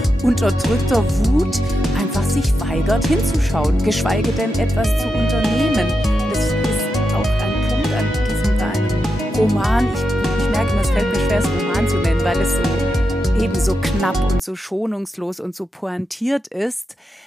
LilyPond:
<<
  \new Staff \with { instrumentName = "Alto saxophone" } { \time 4/4 \key fis \mixolydian \tempo 4 = 100 r1 | r1 | dis''2 cis''8 b'4 cis''8 | dis''4 b'2 r4 |
fis'8 ais'4 cis''8 ais'4 gis'4 | ais'2. r4 | }
  \new Staff \with { instrumentName = "String machine" } { \time 4/4 \key fis \mixolydian << { <ais cis' cis''>1~ | <ais cis' cis''>1 | <gis b b'>1~ | <gis b b'>1 |
<ais cis' cis''>1~ | <ais cis' cis''>1 | } \\ { fis'1 | e'1 | dis'1~ | dis'1 |
fis'1 | e'1 | } >> }
  \new Staff \with { instrumentName = "Clean electric guitar" } { \time 4/4 \key fis \mixolydian r1 | r1 | gis16 b16 dis'16 r16 gis'16 dis'16 b16 r16 gis16 b16 dis'16 r16 gis'16 dis'16 b16 r16 | gis16 b16 dis'16 r16 gis'16 dis'16 b16 r16 gis16 b16 dis'16 r16 gis'16 dis'16 b16 r16 |
fis16 ais16 cis'16 r16 fis'16 cis'16 ais16 r16 fis16 ais16 cis'16 r16 fis'16 cis'16 ais16 r16 | fis16 ais16 cis'16 r16 fis'16 cis'16 ais16 r16 fis16 ais16 ais16 r16 cis'16 cis'16 fis'16 fis16 | }
  \new Staff \with { instrumentName = "Analog synth bass" } { \clef bass \time 4/4 \key fis \mixolydian fis,,8 fis,,8 fis,,8 fis,,16 fis,,16 fis,8 fis,,16 fis,,16 fis,,16 r16 fis,,8 | fis,,8 fis,,8 fis,,8 fis,,16 fis,,16 fis,8 fis,,16 fis,,16 fis,,16 r16 fis,,8 | gis,,8 gis,,8 gis,,8 gis,,16 gis,,16 gis,8 gis,,16 gis,,16 gis,,16 r16 gis,,8 | gis,,8 gis,,8 gis,,8 gis,,16 gis,,16 gis,8 gis,,16 gis,,16 gis,,16 r16 gis,,8 |
fis,,8 fis,,8 fis,,8 fis,,16 fis,,16 fis,8 fis,,16 fis,,16 fis,,16 r16 fis,,8 | fis,,8 fis,,8 fis,,8 fis,,16 fis,,16 fis,8 fis,,16 fis,,16 fis,,16 r16 fis,,8 | }
  \new DrumStaff \with { instrumentName = "Drums" } \drummode { \time 4/4 <hh bd>16 hh8 hh16 <hh sn>16 hh16 hh16 <hh bd>16 <hh bd>16 hh16 hh16 hh16 <hh sn>16 hh16 hh16 hh16 | <hh bd>16 hh8 hh16 <hh sn>16 hh16 <hh bd>16 hh16 <hh bd>16 hh16 hh16 hh16 <hh sn>16 hh16 hh16 hh16 | <hh bd>16 hh8 hh16 <hh sn>16 hh16 hh16 <hh bd>16 <hh bd>16 hh16 hh16 hh16 <hh sn>16 hh16 hh16 hh16 | <hh bd>16 hh8 hh16 <hh sn>16 hh16 <hh bd>16 hh16 <hh bd>16 hh16 hh16 hh16 <hh sn>16 hh16 hh16 hh16 |
<hh bd>16 hh8 hh16 <hh sn>16 hh16 hh16 <hh bd>16 <hh bd>16 hh16 hh16 hh16 <hh sn>16 hh16 hh16 hh16 | <hh bd>16 hh16 hh16 hh16 <hh sn>16 hh16 <hh bd>16 hh16 <hh bd>16 hh16 <hh bd>16 hh16 <hh sn>16 hh16 hh16 hh16 | }
>>